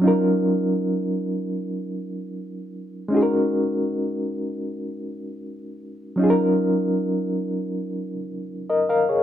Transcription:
0.00 F#3 C#4 D#4
0.05 F4 A#4
3.08 G#3 C#4 D#4
3.14 F#4 G#4
3.23 A#4
6.16 F#3 C#4 D#4
6.21 F4 G#4
6.30 A#4
8.70 A#4 D#5
8.89 A#4 F5
9.09 G#4 C#5

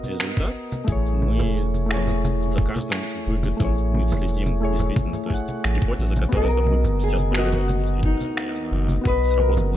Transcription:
Already playing: B3 F#4 A#4 D#5
0.04 high conga, shaker
0.20 finger snap, shaker
0.37 kick, shaker
0.72 high conga, shaker
0.84 A1 A3 E4, kick
0.88 G#4 C#5, shaker
1.06 shaker
1.22 high conga
1.39 E1, low conga, shaker
1.57 shaker
1.74 high conga, shaker
1.86 A3 E4
1.91 G#4 C#5, finger snap
2.07 low conga, shaker
2.25 high conga, shaker
2.42 shaker
2.58 kick
2.76 high conga, shaker
2.92 finger snap, shaker
3.09 shaker
3.27 E1
3.43 high conga, shaker
3.57 A1 A3 E4, kick, shaker
3.62 G#4 C#5
3.77 shaker
3.94 high conga
4.11 E1, low conga, shaker
4.28 shaker
4.46 high conga, shaker
4.60 A3 E4 G#4
4.65 C#5
4.79 low conga, shaker
4.96 kick, high conga, shaker
5.13 low conga, shaker
5.26 A3 E4
5.30 G#4 F#5, kick
5.48 high conga, shaker
5.64 A1, finger snap, shaker
5.82 kick, shaker
5.99 A1
6.16 high conga, shaker
6.29 B1 B3 F#4, kick, shaker
6.34 A#4 D#5
6.50 shaker
6.67 high conga
6.84 F#1, low conga, shaker
7.01 G#4, shaker
7.18 high conga, shaker
7.31 B3 F#4, finger snap
7.36 F#4 A#4 D#5
7.52 low conga, shaker
7.69 high conga, shaker
7.86 shaker
8.03 D#4, kick
8.20 high conga, shaker
8.37 finger snap, shaker
8.55 shaker
8.72 F#1
8.88 high conga, shaker
9.01 B3 F#4, kick
9.06 B1 B4 D#5, shaker
9.24 shaker
9.40 A#4, high conga
9.57 F#1, low conga, shaker

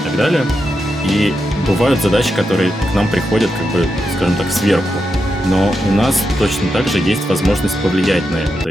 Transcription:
Already playing: D3 E3 A3 D4 E4 E5 F#5 D6
0.04 A3 D4 E4, snare
0.18 D3 A3 D4 E4, muted overdriven electric guitar stroke, open hi-hat
0.33 A3 D4 E4
0.47 D2 D4 E5, kick, open hi-hat
0.61 A3 D4 E4
0.76 D3 E3 A3 D4 E4, open hi-hat
0.92 A3 D4 E4
1.06 D2 D3 A3 D4 E4, snare, open hi-hat
1.21 A3 D4 E4
1.35 D3 E3 A3 D4 E4, open hi-hat
1.50 A3 D4 E4, kick
1.64 A1 A2 E3 A3 B3 C#4 E4 C#5 E5 B5, kick, open hi-hat
1.93 A1 E3 A3 B3 C#4 E4 G#5, open hi-hat
2.08 B3 C#4 E4
2.22 A2 E3 A3 B3 C#4 E4, snare, open hi-hat
2.38 A3 B3 C#4 E4
2.52 A2 E3 A3 B3 C#4 E4, muted overdriven electric guitar stroke, open hi-hat
2.65 A3 C#4 E4
2.70 B3
2.80 A1 C#4 A5, kick, open hi-hat
2.95 B3 C#4 E4
3.09 E3 A3 B3 C#4 E4, open hi-hat
3.24 A3 C#4 E4
3.38 A1 A2 E3 A3 B3 C#4 E4, snare, open hi-hat
3.53 A3 C#4 E4
3.68 E3 A3 B3 C#4 E4, open hi-hat
3.83 A3 B3 C#4 E4, kick
3.97 F#1 F#2 C#3 F#3 A3 C#4 F#4 G#4 F#5 G#5, kick, open hi-hat
4.27 F#1 F#3 A3 C#4 F#4 G#4, open hi-hat
4.41 F#3 A3 C#4 G#4
4.55 F#2 C#3 F#3 A3 C#4 F#4 G#4, snare, open hi-hat
4.69 F#3 A3 C#4 F#4 G#4
4.84 F#3 A3 C#4 F#4 G#4, muted overdriven electric guitar stroke, open hi-hat
4.98 F#3 A3 C#4 F#4 G#4
5.13 F#1 C#4, kick, open hi-hat
5.29 F#3 A3 C#4 G#4
5.43 F#3 A3 C#4 F#4 G#4, open hi-hat
5.56 F#3 A3 C#4 F#4
5.70 F#1 F#2 C#3 F#3 A3 C#4 F#4, snare, open hi-hat
5.74 G#4
5.86 F#3 A3 C#4 F#4
6.00 F#3 A3 C#4 F#4 G#4, snare
6.14 F#3 A3 C#4 F#4 G#4, snare
6.29 D2 D3 F#3 A3 D4 F#4 D5 C#6, kick, crash
6.58 D2 A3 D4 F#4, crash
6.87 D2 D3 F#3 A3 D4 F#4 D5, snare, crash
7.03 snare
7.16 D3 A3 D4 F#4, crash
7.45 D2 D3 A3 D4 F#4 A4 F#5, kick, crash
7.74 A3 D4 F#4, crash
8.02 D2 D3 A3 D4 F#4, snare, crash
8.31 D#2 A3 C#4 D4 F#4, crash
8.47 kick
8.57 E2 B2 E5, crash
8.61 E1 E3 G#3 E5 B5, kick

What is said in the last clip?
так далее. И бывают задачи, которые к нам приходят, как бы, скажем так, сверху. Но у нас точно так же есть возможность повлиять на это. То